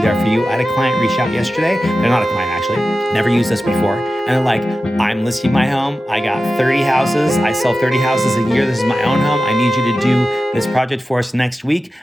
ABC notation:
X:1
M:12/8
L:1/8
Q:3/8=67
K:Fm
V:1 name="Tenor saxophone"
A =B c2 _B =B c3 A2 _B | A4 z4 F4 | A =B c2 _B =B c3 A2 _B |]
V:2 name="Grand piano"
[FAc]12 | [FAc]12 | [FAc]12 |]
V:3 name="Tonewheel organ"
[CFAc]12 | [FAc]12 | [FAc]12 |]
V:4 name="Clean electric guitar" clef=bass
[F,,F,A,C] z2 [F,A,C] [F,,F,A,C] z [F,,F,A,C] z2 [F,A,C] z [F,A,C] | [F,,F,A,C] z2 [F,A,C] [F,,F,A,C] z [F,,F,A,C] z2 [F,A,C] z [F,A,C] | [F,,F,A,C] z2 [F,A,C] [F,,F,A,C] z [F,,F,A,C] z2 [F,A,C] z [F,A,C] |]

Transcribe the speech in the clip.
there for you. I had a client reach out yesterday. They're not a client, actually never used us before. And they're like, I'm listing my home. I got 30 houses. I sell 30 houses a year. This is my own home. I need you to do this project for us next week.